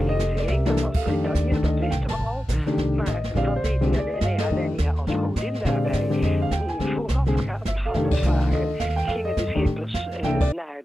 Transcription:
Already playing: F1 C5
0.09 G4 A4 D#5
0.19 snare, hi-hat pedal
0.37 D5, snare
0.48 C2 G4 A#4 E5, snare
0.66 E3 A#3 D4 A4, snare
0.77 snare, hi-hat pedal
0.81 E5
0.94 A4 F5, muted upright bass stroke, kick, crash
1.06 F2 D#3 A3 D4 G4, brush sweep, snare
1.24 D5
1.34 D#2, kick, snare, hi-hat pedal
1.51 D#3 A3 D4 A4, kick, snare
1.63 D2 A4 D#5, brush sweep, kick, snare
1.82 F5
1.91 C2 G5, kick, snare, hi-hat pedal
2.01 A1
2.08 F1 A5, snare, ride
2.19 A1, brush sweep
2.48 A#1, kick, snare, hi-hat pedal
2.66 D#3 A3 D4 G4, muted upright bass stroke, snare
2.77 C2, brush sweep, kick, snare
3.06 A1 D#5, kick, snare, hi-hat pedal
3.24 snare
3.35 A#1 D3 G#3 C4 G4 D5 F5, brush sweep, kick, snare
3.56 C5
3.64 C2, kick, snare, hi-hat pedal
3.81 D3 G#3 C4 G4, snare
3.92 D2 G#4, brush sweep, kick, snare
3.98 D5
4.14 D#5
4.21 G2 F5, kick, snare, hi-hat pedal
4.38 A4 D#5, snare, ride
4.49 F2 D#3 A3 D4 G4, brush sweep
4.78 D#2, kick, snare, hi-hat pedal
4.96 snare
5.07 G2 D#3 A3 D4 F4, brush sweep, kick, snare
5.36 A2 D#5, kick, snare, hi-hat pedal
5.54 snare
5.64 A#2 D3 G#3 C4 G4 D5 F5, brush sweep, kick, snare
5.85 D5
5.93 G#2, kick, snare, hi-hat pedal
6.10 D3 G#3 C4 G4, snare
6.22 F2 G#4 D#5, brush sweep, kick, snare
6.42 F5
6.51 D#2 G5, kick, snare, hi-hat pedal
6.68 G#5, snare
6.79 D2 D3 G#3 C4 G4, brush sweep, kick, snare
6.97 muted upright bass stroke
7.08 C2, kick, snare, hi-hat pedal
7.26 D3 G#3 C4 G#4, snare
7.37 G#1, brush sweep, kick, snare
7.65 G1 E5, kick, snare, hi-hat pedal
7.86 A4 F5
7.94 F1 D#3 A3 D4 G4, brush sweep, kick, snare
8.04 C#5
8.11 D5, kick, ride
8.22 C2 D#3 A3 D4 F4, hi-hat pedal
8.40 snare
8.51 D2 A4 D#5, brush sweep, kick, snare
8.80 D#2 F5, kick, snare, hi-hat pedal
8.89 snare
8.96 G5, snare
8.99 snare
9.07 F2 A4 F5, brush sweep, kick, snare
9.25 D#5
9.37 G2, kick, snare, hi-hat pedal
9.47 F2
9.55 D#2 D#3 A3 D4 G4
9.65 A2, brush sweep, kick, snare
9.94 F2 F5, kick, snare, hi-hat pedal
10.11 snare
10.23 C2 E3 A#3 D4 A4 E5 G5, brush sweep, kick, snare
10.40 D5, kick, ride

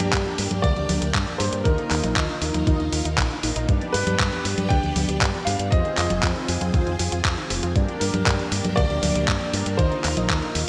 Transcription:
Already playing: A#3 D4 G4 A#4 D5
0.00 G2 G3, closed hi-hat, high conga
0.13 G2, kick, clap, closed hi-hat
0.26 F2, closed hi-hat
0.38 G2, open hi-hat
0.51 G2 G3, closed hi-hat, high conga
0.62 D2 G2 D5, kick, closed hi-hat
0.76 D2 F2, closed hi-hat
0.89 D2 G2, open hi-hat, high conga
1.02 D2 G3, closed hi-hat
1.15 G2, kick, clap, closed hi-hat
1.27 F2, closed hi-hat
1.38 G2 D4 G4 A#4 C5 D5, open hi-hat
1.53 G2 G3, closed hi-hat
1.64 D#2 D#3 D#4 F4 A#4 D#5, kick, closed hi-hat
1.78 D3, closed hi-hat
1.90 D#2 D#3 A#4, clap, open hi-hat
2.03 A#1 D#4, closed hi-hat, high conga
2.16 D#2 D#3, kick, clap, closed hi-hat
2.29 D3, closed hi-hat
2.42 D#2 D#3, open hi-hat
2.54 D#2 D#4, closed hi-hat, high conga
2.67 D#2 D#3 D#4 F4 A#4 D#5, kick, closed hi-hat
2.80 D#2 D3, closed hi-hat
2.92 D#2 D#3, open hi-hat
3.05 D#2 D#4, closed hi-hat
3.18 A#1 D#3, kick, clap, closed hi-hat
3.31 D3, closed hi-hat
3.43 A#1 D#3 D#4 F4 A#4 D#5, open hi-hat
3.56 A#1 D#4, closed hi-hat
3.68 G2 B3 D4 G4 B4 D5, kick, closed hi-hat
3.81 F2, closed hi-hat
3.93 G2 B4, open hi-hat
4.07 G2 G3, closed hi-hat, high conga
4.20 G2, kick, clap, closed hi-hat
4.32 F2, closed hi-hat
4.45 G2, open hi-hat
4.58 G2 G3, closed hi-hat, high conga
4.69 D2 G2 G5, kick, closed hi-hat
4.83 D2 F2, closed hi-hat
4.96 D2 G2, open hi-hat, high conga
5.08 D2 G3, closed hi-hat
5.21 G2, kick, clap, closed hi-hat
5.34 F2, closed hi-hat
5.45 G2 D4 G4 B4 D5 F5, open hi-hat
5.59 G2 G3, closed hi-hat
5.71 F2 F3 C4 F4 G#4 C5 D#5, kick, closed hi-hat
5.85 D#3, closed hi-hat
5.96 F2 F3 D#5, clap, open hi-hat
6.10 F1 F4, closed hi-hat, high conga
6.23 F2 F3, kick, clap, closed hi-hat
6.36 D#3, closed hi-hat
6.48 F2 F3, open hi-hat
6.61 F2 F4, closed hi-hat, high conga
6.74 D#2 F3 C4 F4 G#4 C5, kick, closed hi-hat
6.87 F2 D#3, closed hi-hat
6.99 F2 F3, open hi-hat
7.12 F2 F4, closed hi-hat
7.25 F2 F3, kick, clap, closed hi-hat
7.37 D#3, closed hi-hat
7.50 F1 F3 C4 F4 G#4 C5, open hi-hat
7.63 F2 F4, closed hi-hat
7.75 G2 A#3 D4 G4 A#4 D5, kick, closed hi-hat
7.88 F2, closed hi-hat
8.00 G2 A#4, open hi-hat
8.14 G2 G3, closed hi-hat, high conga
8.26 G2, kick, clap, closed hi-hat
8.39 F2, closed hi-hat
8.52 G2, open hi-hat
8.65 G2 G3, closed hi-hat, high conga
8.76 D2 G2 D5, kick, closed hi-hat
8.90 D2 F2, closed hi-hat
9.03 D2 G2, open hi-hat, high conga
9.15 D2 G3, closed hi-hat
9.28 G2, kick, clap, closed hi-hat
9.41 F2, closed hi-hat
9.53 G2 D4 G4 A#4 D5, open hi-hat
9.66 G2 G3, closed hi-hat
9.77 D#2 D#3 D#4 F4 A#4 C5 D#5, kick, closed hi-hat
9.92 D3, closed hi-hat
10.04 D#2 D#3, clap, open hi-hat
10.17 A#1 D#4, closed hi-hat, high conga
10.28 D#2 D#3 A#4, kick, clap, closed hi-hat
10.42 D3, closed hi-hat
10.55 D#2 D#3, open hi-hat

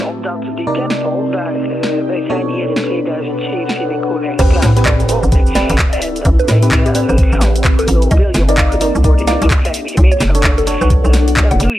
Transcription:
Already playing: A2 A3 C4 E4 G4 B4 E5 A5
0.67 C3 C4 D#4 A#4 D5
0.90 snare
1.41 D#4 G4
1.83 snare
2.30 B2 D4 F#4 A4 B4 C#5
2.65 D4
2.76 snare
3.11 F#5
3.69 snare
4.39 A1 C4 E4 G4 A4 B4 C5, kick, closed hi-hat, crash, sub drop, shaker
4.62 A2, snare, open hi-hat, shaker
4.77 C4 G4 B4, closed hi-hat, shaker
4.86 D5, kick, clap, shaker
5.00 closed hi-hat, shaker
5.09 C4 G4 B4, open hi-hat, shaker
5.15 E5
5.23 A1, shaker
5.32 C4 G4 B4, kick, closed hi-hat, shaker
5.46 shaker
5.55 C4 G4 B4 D5, snare, open hi-hat, shaker
5.70 A1, closed hi-hat, shaker
5.79 kick, clap, shaker
5.93 D5, closed hi-hat, shaker
6.02 open hi-hat, shaker
6.16 closed hi-hat, shaker
6.25 A1, kick, closed hi-hat, shaker
6.39 B4, shaker
6.48 A2, snare, open hi-hat, shaker
6.63 C4 G4 B4, closed hi-hat, shaker
6.72 kick, clap, shaker
6.86 G4, closed hi-hat, shaker
6.95 C4 G4 B4, open hi-hat, shaker
7.09 A1 C5, shaker
7.18 kick, closed hi-hat, shaker
7.32 A1, shaker
7.41 snare, open hi-hat, shaker
7.56 closed hi-hat, shaker
7.65 kick, clap, shaker
7.79 A4, closed hi-hat, shaker
7.88 A1, open hi-hat, shaker
8.02 closed hi-hat, shaker
8.11 C2 A#3 C4 D#4 D5 D#5, kick, closed hi-hat, shaker
8.34 G1, snare, open hi-hat, shaker
8.49 D#4 A#4 D5, closed hi-hat, shaker
8.58 F5, kick, clap, shaker
8.72 closed hi-hat, shaker
8.81 D#4 A#4 D5, open hi-hat, shaker
8.85 D#4 G4
8.95 C2, shaker
9.04 D#4 A#4 D5, kick, closed hi-hat, shaker
9.18 shaker
9.27 D#4 A#4 D5 F5, snare, open hi-hat, shaker
9.42 C2, closed hi-hat, shaker
9.51 kick, clap, shaker
9.65 E5, closed hi-hat, shaker
9.74 D4 F#4 A4 C#5, open hi-hat, shaker
9.88 closed hi-hat, shaker
9.96 B1 F#5, kick, closed hi-hat, shaker
10.11 C#5, shaker
10.20 F#1, snare, open hi-hat, shaker
10.35 D4 A4 C#5, closed hi-hat, shaker
10.44 kick, clap, shaker
10.58 A4, closed hi-hat, shaker
10.67 D4 A4 C#5, open hi-hat, shaker
10.81 B1 B4, shaker
10.90 kick, closed hi-hat, shaker
11.04 B1, shaker
11.13 snare, open hi-hat, shaker
11.28 closed hi-hat, shaker
11.37 kick, clap, shaker
11.51 F#1 F#5, closed hi-hat, shaker
11.60 F#1, open hi-hat, shaker

